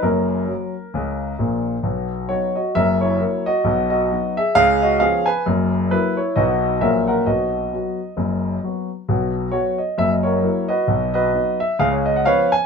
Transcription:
X:1
M:4/4
L:1/16
Q:"Swing" 1/4=133
K:B
V:1 name="Grand piano"
[CA]12- [CA]2 z2 | z4 [Fc]2 [Fd]2 [Ae]2 [Ec]4 [Fd]2- | [Fd]2 [Fd]4 [Ge]2 [G^e]2 [Fd]2 [Ge]2 [Bg]2 | z4 [EB]2 [Ec]2 [Fd]4 [Ae]2 [Af]2 |
[Fd]12 z4 | z4 [Fc]2 d2 e d [FAc]4 [FBd]2- | [FBd]2 [FBd]4 e2 ^e c d f [Bce]2 g2 |]
V:2 name="Grand piano" clef=bass
[F,,,F,,]4 [F,C]4 [C,,C,]4 [A,,,A,,]4 | [B,,,B,,]4 [F,B,D]4 [F,,,F,,]4 [F,A,E]4 | [B,,,B,,]4 [F,B,D]4 [C,,C,]4 [^E,B,C]4 | [F,,,F,,]4 [F,A,]4 [B,,,B,,F,B,D]4 [A,,,A,,F,CF]4 |
[B,,,B,,]4 [F,B,F]4 [F,,,F,,]4 [F,B,F]4 | [B,,,B,,]4 [F,B,]4 [F,,,F,,]4 [F,A,E]4 | [B,,,B,,]4 [F,B,D]4 [C,,C,]4 [^E,B,C]4 |]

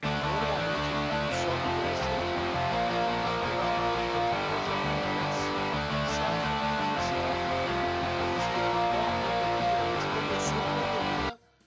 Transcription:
X:1
M:4/4
L:1/8
Q:1/4=170
K:Gm
V:1 name="Distorted electric guitar" clef=bass
[D,A,D] [D,A,D] [D,A,D] [D,A,D] [D,A,D] [D,A,D] [D,A,D] [F,,C,F,] | [F,,C,F,] [F,,C,F,] [F,,C,F,] [F,,C,F,] [F,,C,F,] [F,,C,F,] [F,,C,F,] [B,,F,B,] | [B,,F,B,] [B,,F,B,] [B,,F,B,] [B,,F,B,] [B,,F,B,] [B,,F,B,] [B,,F,B,] [B,,F,B,] | [G,,D,G,] [G,,D,G,] [G,,D,G,] [G,,D,G,] [G,,D,G,] [G,,D,G,] [G,,D,G,] [G,,D,G,] |
[D,A,D] [D,A,D] [D,A,D] [D,A,D] [D,A,D] [D,A,D] [D,A,D] [F,,C,F,] | [F,,C,F,] [F,,C,F,] [F,,C,F,] [F,,C,F,] [F,,C,F,] [F,,C,F,] [F,,C,F,] [B,,F,B,] | [B,,F,B,] [B,,F,B,] [B,,F,B,] [B,,F,B,] [B,,F,B,] [B,,F,B,] [B,,F,B,] [B,,F,B,] | [G,,D,G,] [G,,D,G,] [G,,D,G,] [G,,D,G,] [G,,D,G,] [G,,D,G,] [G,,D,G,] [G,,D,G,] |]
V:2 name="Overdriven electric guitar" clef=bass
[D,A,D] [D,A,D] [D,A,D] [D,A,D] [D,A,D] [D,A,D] [D,A,D] [F,,C,F,] | [F,,C,F,] [F,,C,F,] [F,,C,F,] [F,,C,F,] [F,,C,F,] [F,,C,F,] [F,,C,F,] [B,,F,B,] | [B,,F,B,] [B,,F,B,] [B,,F,B,] [B,,F,B,] [B,,F,B,] [B,,F,B,] [B,,F,B,] [B,,F,B,] | [G,,D,G,] [G,,D,G,] [G,,D,G,] [G,,D,G,] [G,,D,G,] [G,,D,G,] [G,,D,G,] [G,,D,G,] |
[D,A,D] [D,A,D] [D,A,D] [D,A,D] [D,A,D] [D,A,D] [D,A,D] [F,,C,F,] | [F,,C,F,] [F,,C,F,] [F,,C,F,] [F,,C,F,] [F,,C,F,] [F,,C,F,] [F,,C,F,] [B,,F,B,] | [B,,F,B,] [B,,F,B,] [B,,F,B,] [B,,F,B,] [B,,F,B,] [B,,F,B,] [B,,F,B,] [B,,F,B,] | [G,,D,G,] [G,,D,G,] [G,,D,G,] [G,,D,G,] [G,,D,G,] [G,,D,G,] [G,,D,G,] [G,,D,G,] |]
V:3 name="Picked electric bass" clef=bass
D,, D,, D,, A,,, D,, D,, D,, F,,, | F,,, F,,, F,,, C,, F,,, F,,, F,,, B,,, | B,,, B,,, B,,, F,,, B,,, B,,, B,,, B,,, | G,,, G,,, G,,, D,, G,,, G,,, G,,, G,,, |
D,, D,, D,, A,,, D,, D,, G,, F,,, | F,,, F,,, F,,, C,, F,,, F,,, F,,, B,,, | B,,, B,,, B,,, F,,, B,,, B,,, B,,, F,,, | G,,, G,,, G,,, D,, G,,, G,,, G,,, C,, |]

